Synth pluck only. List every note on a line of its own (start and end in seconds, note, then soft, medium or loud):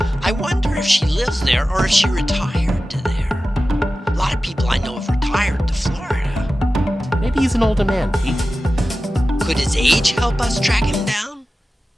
0.01 0.13 E3 medium
0.26 0.39 A3 medium
0.39 0.50 G3 medium
0.51 0.59 B3 loud
0.65 0.76 D4 loud
0.77 0.89 G3 loud
1.02 1.14 E3 medium
1.53 1.66 E3 medium
1.79 1.91 A3 medium
1.92 2.03 G3 medium
2.04 2.11 B3 loud
2.18 2.28 D4 loud
2.29 2.41 G3 loud
2.55 2.67 E3 medium
3.06 3.18 E3 medium
3.31 3.44 A3 medium
3.45 3.55 G3 medium
3.56 3.64 B3 loud
3.70 3.81 D4 loud
3.82 3.94 G3 loud
4.07 4.19 E3 medium
4.58 4.71 E3 medium
4.83 4.96 A3 medium
4.97 5.08 G3 medium
5.09 5.16 B3 loud
5.22 5.33 D4 loud
5.34 5.46 G3 loud
5.60 5.72 E3 medium
6.11 6.23 E3 medium
6.36 6.49 A3 medium
6.49 6.60 G3 medium
6.61 6.69 B3 loud
6.75 6.86 D4 loud
6.87 6.99 G3 loud
7.12 7.24 E3 medium
7.63 7.76 E3 medium
7.89 8.01 A3 medium
8.02 8.13 G3 medium
8.14 8.26 E3 medium
8.27 8.39 B3 medium
8.65 8.78 E3 medium
8.90 9.03 A3 medium
9.04 9.15 G3 medium
9.16 9.23 B3 loud
9.29 9.40 D4 loud
9.41 9.53 G3 loud
9.67 9.79 E3 medium
9.80 9.91 B3 medium
10.17 10.30 E3 medium
10.43 10.56 A3 medium
10.56 10.67 G3 medium
10.68 10.76 B3 loud
10.82 10.92 D4 loud
10.94 11.06 G3 loud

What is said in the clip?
I wonder if she lives there or if she retired to there. A lot of people I know have retired to Florida. Maybe he's an older man, Pete. Could his age help us track him down?